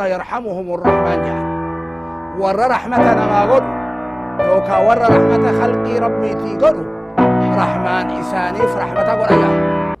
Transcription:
0.85 2.93 E2 soft
0.85 2.93 E3 soft
0.85 2.92 B3 soft
0.85 2.93 E4 soft
0.85 2.93 G4 soft
0.85 2.94 D5 soft
2.97 5.04 B1 soft
2.97 5.04 B2 soft
2.97 5.03 B3 soft
2.97 5.04 D4 soft
2.97 5.05 F#4 soft
2.97 4.38 D5 soft
4.39 4.71 D5 soft
4.73 5.05 E5 soft
5.08 7.15 A1 soft
5.08 7.15 A2 soft
5.08 7.14 A3 soft
5.08 7.15 C#4 soft
5.08 7.15 E4 soft
5.08 7.16 C#5 medium
7.18 9.26 B1 soft
7.18 9.26 B2 soft
7.18 9.25 F#3 soft
7.18 9.25 B3 soft
7.18 9.26 D#4 soft
7.18 8.58 B4 medium
8.60 8.92 B4 soft
8.96 9.28 D#5 medium
9.30 9.95 E2 soft
9.30 9.95 E3 medium
9.30 9.95 G3 medium
9.30 9.95 D4 medium
9.30 9.95 E4 soft
9.30 9.95 B4 medium

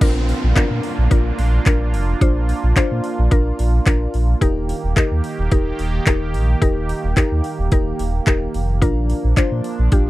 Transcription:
0.01 0.33 A#1 loud
0.01 4.38 A#3 medium
0.01 4.38 D4 medium
0.01 0.42 D4 loud
0.01 4.37 F4 medium
0.01 0.42 F4 medium
0.01 0.42 A#4 loud
0.01 kick loud
0.01 closed hi-hat medium
0.01 crash loud
0.01 downlifter medium
0.29 open hi-hat medium
0.44 0.53 A#1 medium
0.56 0.62 A#2 medium
0.56 0.97 D4 loud
0.56 0.97 F4 medium
0.56 0.97 A#4 loud
0.56 kick loud
0.56 clap loud
0.56 closed hi-hat medium
0.71 0.81 A#2 loud
0.83 open hi-hat medium
0.98 1.08 A#1 medium
1.11 1.32 A#1 medium
1.11 1.52 D4 medium
1.11 1.52 F4 medium
1.11 1.52 A#4 loud
1.11 kick loud
1.11 closed hi-hat medium
1.39 1.60 A#1 loud
1.39 open hi-hat medium
1.66 1.95 A#1 medium
1.66 2.07 D4 medium
1.66 2.07 F4 medium
1.66 2.07 A#4 loud
1.66 kick loud
1.66 clap loud
1.66 closed hi-hat medium
1.94 2.15 F1 medium
1.94 open hi-hat medium
2.21 2.53 A#1 loud
2.21 2.62 D4 medium
2.21 2.62 F4 medium
2.21 2.62 C5 loud
2.21 kick loud
2.21 closed hi-hat medium
2.49 open hi-hat medium
2.63 2.73 A#1 loud
2.76 2.82 A#2 medium
2.76 3.17 D4 loud
2.76 3.17 F4 medium
2.76 3.18 C5 loud
2.76 kick loud
2.76 clap loud
2.76 closed hi-hat medium
2.91 3.01 A#2 medium
3.04 open hi-hat medium
3.19 3.28 A#1 loud
3.31 3.52 A#1 loud
3.31 3.72 D4 medium
3.31 3.72 F4 medium
3.31 3.73 A#4 loud
3.31 kick loud
3.31 closed hi-hat medium
3.59 3.80 A#1 loud
3.59 open hi-hat medium
3.86 4.07 A#1 loud
3.86 4.27 D4 medium
3.86 4.27 F4 medium
3.86 4.28 A#4 loud
3.86 kick loud
3.86 clap loud
3.86 closed hi-hat medium
4.14 4.35 A#1 medium
4.14 open hi-hat medium
4.41 4.73 D#1 loud
4.41 8.78 D#3 medium
4.41 10.10 A#3 medium
4.41 4.82 D#4 medium
4.41 8.78 G4 medium
4.41 4.83 G4 medium
4.41 4.83 A#4 loud
4.41 kick loud
4.41 closed hi-hat medium
4.69 open hi-hat medium
4.84 4.94 D#1 medium
4.96 5.03 D#2 soft
4.96 5.37 D#4 loud
4.96 5.38 G4 medium
4.96 5.38 A#4 loud
4.96 kick loud
4.96 clap loud
4.96 closed hi-hat medium
5.11 5.21 D#2 loud
5.24 open hi-hat medium
5.39 5.48 D#1 medium
5.51 5.72 D#1 loud
5.51 5.93 D#4 medium
5.51 5.93 G4 medium
5.51 5.93 A#4 medium
5.51 kick loud
5.51 closed hi-hat medium
5.79 6.00 D#1 medium
5.79 open hi-hat medium
6.06 6.36 D#1 medium
6.06 6.48 D#4 medium
6.06 6.48 G4 medium
6.06 6.48 A#4 loud
6.06 kick loud
6.06 clap loud
6.06 closed hi-hat medium
6.34 6.55 A#1 medium
6.34 open hi-hat medium
6.62 6.94 D#1 loud
6.62 7.03 D#4 medium
6.62 7.03 G4 medium
6.62 7.03 A#4 loud
6.62 kick loud
6.62 closed hi-hat medium
6.89 open hi-hat medium
7.04 7.14 D#1 medium
7.17 7.23 D#2 soft
7.17 7.58 D#4 medium
7.17 7.58 G4 medium
7.17 7.58 A#4 loud
7.17 kick loud
7.17 clap loud
7.17 closed hi-hat medium
7.32 7.41 D#2 medium
7.44 open hi-hat medium
7.59 7.69 D#1 medium
7.72 7.93 D#1 medium
7.72 8.13 D#4 medium
7.72 8.13 G4 medium
7.72 8.13 A#4 loud
7.72 kick loud
7.72 closed hi-hat medium
7.99 8.20 D#1 loud
7.99 open hi-hat medium
8.27 8.48 D#1 medium
8.27 8.68 D#4 medium
8.27 8.68 G4 medium
8.27 8.68 A#4 loud
8.27 kick loud
8.27 clap loud
8.27 closed hi-hat medium
8.54 8.84 F1 medium
8.54 open hi-hat medium
8.82 9.14 A#1 loud
8.82 10.10 F3 medium
8.82 9.23 D4 medium
8.82 10.10 D4 medium
8.82 9.23 F4 medium
8.82 9.23 A#4 loud
8.82 kick loud
8.82 closed hi-hat medium
9.10 open hi-hat medium
9.24 9.34 A#1 medium
9.37 9.43 A#2 medium
9.37 9.78 D4 loud
9.37 9.78 F4 medium
9.37 9.78 C5 loud
9.37 kick loud
9.37 clap loud
9.37 closed hi-hat medium
9.52 9.61 A#2 loud
9.64 open hi-hat medium
9.79 9.89 A#1 medium
9.92 10.10 A#1 medium
9.92 10.10 D4 medium
9.92 10.10 F4 medium
9.92 10.10 G4 medium
9.92 kick loud
9.92 closed hi-hat medium

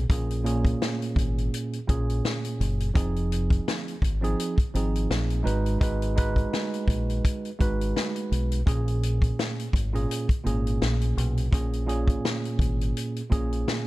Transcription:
0.09 0.73 A#1 loud
0.09 0.42 A#2 medium
0.09 0.43 A#3 medium
0.09 0.43 C#4 medium
0.09 0.44 G#4 loud
0.09 kick loud
0.09 closed hi-hat medium
0.31 closed hi-hat medium
0.44 1.77 A#2 medium
0.44 1.78 A#3 medium
0.44 1.78 C#4 medium
0.44 1.79 G#4 medium
0.44 closed hi-hat medium
0.65 kick medium
0.65 closed hi-hat soft
0.82 snare loud
0.82 snare medium
1.02 closed hi-hat medium
1.16 1.48 G#1 medium
1.16 kick medium
1.16 closed hi-hat medium
1.38 closed hi-hat soft
1.54 closed hi-hat medium
1.73 closed hi-hat soft
1.87 2.20 A#1 medium
1.87 2.87 A#2 medium
1.87 2.88 A#3 medium
1.87 2.88 C#4 medium
1.87 2.89 G#4 loud
1.87 kick loud
1.87 closed hi-hat medium
2.10 closed hi-hat medium
2.25 snare loud
2.25 snare medium
2.45 closed hi-hat medium
2.60 2.92 F#1 loud
2.60 closed hi-hat medium
2.80 closed hi-hat medium
2.94 3.59 F1 loud
2.94 3.94 F3 medium
2.94 3.95 C4 medium
2.94 3.95 D#4 medium
2.94 3.96 G#4 loud
2.94 kick loud
2.94 closed hi-hat medium
3.16 closed hi-hat medium
3.32 closed hi-hat medium
3.50 kick medium
3.50 closed hi-hat medium
3.68 snare loud
3.68 snare medium
3.88 closed hi-hat medium
4.02 4.34 G#1 medium
4.02 kick medium
4.02 closed hi-hat medium
4.22 4.55 F3 medium
4.22 4.55 C4 medium
4.22 4.55 D#4 medium
4.22 4.56 G#4 loud
4.22 closed hi-hat medium
4.40 closed hi-hat loud
4.58 kick medium
4.58 closed hi-hat soft
4.74 5.06 G#1 medium
4.74 5.46 F3 medium
4.74 5.46 C4 medium
4.74 5.43 D#4 medium
4.74 5.47 G#4 medium
4.74 closed hi-hat medium
4.96 closed hi-hat medium
5.10 5.42 A#1 loud
5.10 snare loud
5.10 snare medium
5.30 closed hi-hat medium
5.43 5.77 G#1 loud
5.43 5.78 G#3 medium
5.43 5.78 D#4 medium
5.43 5.78 F#4 medium
5.43 5.79 B4 medium
5.43 closed hi-hat medium
5.66 closed hi-hat medium
5.80 6.44 G#1 loud
5.80 6.14 G#3 medium
5.80 6.15 D#4 medium
5.80 6.15 F#4 medium
5.80 6.15 B4 loud
5.80 kick loud
5.80 closed hi-hat medium
6.02 closed hi-hat medium
6.16 7.49 G#3 medium
6.16 7.50 D#4 medium
6.16 7.50 F#4 medium
6.16 7.50 B4 loud
6.16 kick loud
6.16 closed hi-hat medium
6.36 kick medium
6.36 closed hi-hat soft
6.53 snare loud
6.53 snare medium
6.74 closed hi-hat medium
6.88 7.20 A#1 medium
6.88 kick medium
6.88 closed hi-hat medium
7.10 closed hi-hat medium
7.25 kick loud
7.25 closed hi-hat loud
7.45 closed hi-hat soft
7.59 7.92 G#1 medium
7.59 8.59 G#3 medium
7.59 8.59 D#4 medium
7.59 8.60 F#4 medium
7.59 8.60 B4 loud
7.59 kick loud
7.59 closed hi-hat medium
7.81 closed hi-hat medium
7.96 snare loud
7.96 snare medium
8.16 closed hi-hat medium
8.32 8.63 B1 medium
8.32 closed hi-hat medium
8.52 closed hi-hat medium
8.66 9.30 A#1 loud
8.66 9.66 A#2 medium
8.66 9.66 A#3 medium
8.66 9.67 C#4 medium
8.66 9.67 G#4 loud
8.66 kick loud
8.66 closed hi-hat medium
8.88 closed hi-hat medium
9.03 closed hi-hat medium
9.22 kick medium
9.22 closed hi-hat medium
9.39 snare loud
9.39 snare medium
9.60 closed hi-hat medium
9.73 10.05 G#1 medium
9.73 kick medium
9.73 closed hi-hat medium
9.93 10.26 A#2 loud
9.93 10.26 A#3 medium
9.93 10.27 C#4 medium
9.93 10.27 G#4 loud
9.93 closed hi-hat medium
10.11 closed hi-hat medium
10.29 kick medium
10.29 closed hi-hat soft
10.44 10.77 G#1 medium
10.44 11.44 A#2 medium
10.44 11.45 A#3 medium
10.44 11.45 C#4 medium
10.44 11.46 G#4 loud
10.44 closed hi-hat medium
10.67 closed hi-hat medium
10.82 11.13 A#1 medium
10.82 snare loud
10.82 snare medium
11.01 closed hi-hat medium
11.17 11.49 B1 medium
11.17 closed hi-hat medium
11.37 closed hi-hat medium
11.52 12.16 A#1 loud
11.52 11.85 A#2 medium
11.52 11.86 A#3 medium
11.52 11.86 C#4 medium
11.52 11.87 G#4 loud
11.52 kick loud
11.52 closed hi-hat medium
11.73 closed hi-hat medium
11.86 13.20 A#2 medium
11.86 13.20 A#3 medium
11.86 13.21 C#4 medium
11.86 13.21 G#4 medium
11.86 closed hi-hat medium
12.08 kick medium
12.08 closed hi-hat soft
12.25 snare loud
12.25 snare medium
12.45 closed hi-hat medium
12.59 12.91 G#1 loud
12.59 kick medium
12.59 closed hi-hat medium
12.81 closed hi-hat medium
12.97 closed hi-hat loud
13.16 closed hi-hat soft
13.30 13.63 A#1 medium
13.30 13.87 A#2 medium
13.30 13.87 A#3 medium
13.30 13.87 C#4 medium
13.30 13.87 G#4 loud
13.30 kick loud
13.30 closed hi-hat medium
13.53 closed hi-hat medium
13.68 snare loud
13.68 snare medium

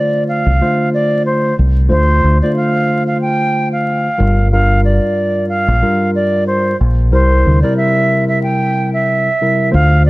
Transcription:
0.00 0.50 D3 medium
0.00 0.50 A3 medium
0.00 0.50 F4 medium
0.00 0.50 C5 loud
0.00 0.24 D5 medium
0.29 0.89 F5 medium
0.46 0.59 C2 medium
0.61 1.52 D3 medium
0.61 1.52 A3 medium
0.61 1.52 F4 medium
0.61 1.52 C5 loud
0.94 1.23 D5 medium
1.26 1.55 C5 medium
1.59 1.88 C2 medium
1.89 2.21 D2 loud
1.89 2.36 D3 medium
1.89 2.36 A3 medium
1.89 2.36 F4 medium
1.89 2.36 C5 loud
1.89 2.38 C5 loud
2.24 2.40 D2 medium
2.42 4.07 D3 medium
2.42 4.07 A3 medium
2.42 4.07 F4 medium
2.42 4.07 C5 loud
2.42 2.55 D5 medium
2.56 3.03 F5 medium
3.07 3.20 F5 medium
3.21 3.69 G5 medium
3.72 4.48 F5 medium
4.18 4.98 G1 medium
4.18 4.49 G2 medium
4.18 4.49 G3 medium
4.18 4.49 F4 medium
4.18 4.49 A#4 medium
4.52 5.73 G2 medium
4.52 5.73 G3 medium
4.52 5.73 F4 medium
4.52 5.73 A#4 medium
4.52 4.81 F5 loud
4.85 5.46 D5 medium
5.49 6.11 F5 medium
5.68 5.81 A#1 loud
5.82 6.73 G2 loud
5.82 6.73 G3 medium
5.82 6.73 F4 medium
5.82 6.73 A#4 loud
6.15 6.44 D5 medium
6.47 6.76 C5 medium
6.81 7.13 A#1 medium
7.12 7.43 C2 loud
7.12 7.58 C3 loud
7.12 7.58 G3 medium
7.12 7.59 E4 medium
7.12 7.59 A#4 loud
7.12 7.60 C5 loud
7.46 7.62 D2 medium
7.62 9.28 C3 loud
7.62 9.28 G3 medium
7.62 9.28 E4 medium
7.62 9.28 A#4 loud
7.62 7.76 D5 medium
7.77 8.25 E5 medium
8.28 8.42 E5 medium
8.43 8.90 G5 medium
8.94 9.70 E5 medium
9.41 9.71 C3 medium
9.41 9.71 G3 medium
9.41 9.72 E4 medium
9.41 9.72 A#4 medium
9.71 10.10 D2 loud
9.71 10.10 D3 medium
9.71 10.10 A3 medium
9.71 10.10 F4 medium
9.71 10.10 C5 loud
9.71 10.03 F5 loud
10.06 10.10 D5 medium

